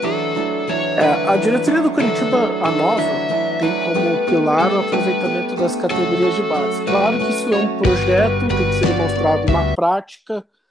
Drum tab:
CC |------|------|------|------|
RD |------|------|------|------|
SD |------|------|------|------|
BD |------|------|------|------|

CC |x-----|
RD |-xxxxx|
SD |---o--|
BD |o----o|